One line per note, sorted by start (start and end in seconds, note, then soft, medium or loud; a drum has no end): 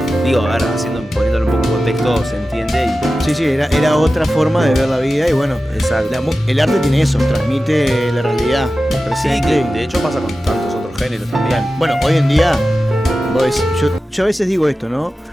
0.00 0.56 C3 medium
0.00 0.57 F3 medium
0.00 0.57 A3 medium
0.00 0.57 D4 medium
0.08 0.58 F2 medium
0.08 kick soft
0.08 ride medium
0.12 0.44 C5 medium
0.46 0.61 C#5 medium
0.59 0.92 A#1 medium
0.59 0.91 C3 medium
0.59 0.92 F3 medium
0.59 0.92 A3 medium
0.59 0.92 E4 medium
0.59 kick soft
0.59 hi-hat pedal soft
0.59 ride medium
0.65 1.11 D5 medium
0.95 muted upright bass stroke soft
1.12 1.62 C2 medium
1.12 kick soft
1.12 ride soft
1.16 1.62 C5 medium
1.46 1.95 C3 medium
1.46 1.95 F3 medium
1.46 1.95 A3 medium
1.46 1.96 E4 medium
1.63 2.14 A#1 medium
1.63 kick soft
1.63 hi-hat pedal soft
1.63 ride medium
1.68 2.15 A4 medium
1.98 2.14 D3 medium
1.98 2.14 A3 medium
1.98 2.14 B3 medium
1.98 2.15 F4 medium
1.98 ride soft
2.16 2.67 B1 medium
2.16 kick soft
2.16 ride medium
2.22 2.53 D5 medium
2.52 2.68 E5 medium
2.68 3.00 D2 medium
2.68 kick soft
2.68 hi-hat pedal medium
2.68 ride medium
2.73 3.19 F5 medium
2.86 snare soft
3.02 3.18 D3 medium
3.02 3.18 G#3 medium
3.02 3.18 C4 medium
3.02 3.18 E4 medium
3.02 muted upright bass stroke soft
3.02 snare soft
3.02 ride soft
3.20 3.70 E2 medium
3.20 kick soft
3.20 ride medium
3.25 3.71 D5 medium
3.71 4.22 B2 medium
3.71 4.03 D3 medium
3.71 4.03 G#3 soft
3.71 4.03 C4 medium
3.71 4.03 E4 medium
3.71 4.22 B4 medium
3.71 kick soft
3.71 snare soft
3.71 hi-hat pedal soft
3.71 ride medium
4.06 kick medium
4.06 ride soft
4.24 4.74 A2 medium
4.24 kick soft
4.24 ride medium
4.28 4.60 C5 medium
4.58 4.74 E3 medium
4.58 4.74 A3 medium
4.58 4.74 C4 medium
4.58 4.74 G4 medium
4.58 4.76 D5 medium
4.75 5.26 G2 medium
4.75 kick soft
4.75 hi-hat pedal medium
4.75 ride medium
4.80 5.26 E5 medium
5.10 ride soft
5.27 5.78 C2 medium
5.27 kick soft
5.27 ride medium
5.32 5.78 D5 medium
5.79 6.30 E2 medium
5.79 6.30 C5 medium
5.79 kick soft
5.79 hi-hat pedal soft
5.79 ride medium
6.14 ride soft
6.31 6.64 A1 medium
6.31 kick soft
6.31 ride medium
6.67 6.82 G3 medium
6.67 6.82 A#3 medium
6.67 6.82 C#4 medium
6.67 6.82 A4 medium
6.67 muted upright bass stroke soft
6.67 snare soft
6.83 7.34 C#2 medium
6.83 kick soft
6.83 hi-hat pedal medium
6.83 ride medium
7.01 snare soft
7.18 7.36 C5 medium
7.18 snare soft
7.35 7.85 A1 medium
7.35 kick soft
7.35 ride soft
7.40 7.71 C#5 medium
7.72 7.88 D5 medium
7.87 8.37 A#1 medium
7.87 8.22 A#4 medium
7.87 kick soft
7.87 hi-hat pedal medium
7.87 ride medium
8.24 8.40 G#4 medium
8.38 8.89 D2 medium
8.38 kick soft
8.38 ride medium
8.43 8.75 A4 medium
8.77 8.92 C5 medium
8.90 9.41 C2 medium
8.90 9.09 E5 medium
8.90 kick soft
8.90 hi-hat pedal medium
8.90 ride medium
9.11 9.27 A5 medium
9.29 10.56 F5 medium
9.43 9.93 E2 medium
9.43 9.74 E3 medium
9.43 9.74 C4 medium
9.43 9.74 D4 medium
9.43 9.75 F4 medium
9.43 kick soft
9.43 ride medium
9.93 10.45 F2 medium
9.93 10.25 E3 medium
9.93 10.26 C4 medium
9.93 10.26 D4 medium
9.93 10.26 F4 medium
9.93 kick soft
9.93 hi-hat pedal medium
9.93 ride medium
10.29 ride soft
10.46 10.97 G2 medium
10.46 10.78 F3 medium
10.46 10.78 A3 medium
10.46 10.78 A#3 medium
10.46 10.79 G4 medium
10.46 kick soft
10.46 ride soft
10.98 11.49 A#2 medium
10.98 kick soft
10.98 hi-hat pedal medium
10.98 ride medium
11.33 11.48 C#3 medium
11.33 11.49 A#3 medium
11.33 11.49 C4 medium
11.33 11.49 E4 medium
11.33 11.51 A5 loud
11.50 12.00 C3 medium
11.50 11.85 G5 medium
11.50 kick soft
11.50 ride soft
11.87 12.02 F5 medium
12.02 12.34 C#3 medium
12.02 kick soft
12.02 hi-hat pedal medium
12.02 ride medium
12.07 12.38 E5 medium
12.36 12.54 C#5 loud
12.36 muted upright bass stroke soft
12.36 kick medium
12.36 ride soft
12.53 13.04 A2 medium
12.53 kick soft
12.53 ride medium
12.58 12.90 C5 medium
12.91 13.06 A4 medium
13.04 13.56 G2 medium
13.04 13.36 C3 medium
13.04 13.37 F3 medium
13.04 13.37 A3 medium
13.04 13.37 E4 medium
13.04 kick soft
13.04 hi-hat pedal soft
13.04 ride medium
13.09 13.41 A#4 medium
13.39 13.58 G#4 medium
13.39 ride soft
13.56 13.98 F2 medium
13.56 13.92 A4 medium
13.56 kick soft
13.56 ride medium
13.93 13.98 C4 medium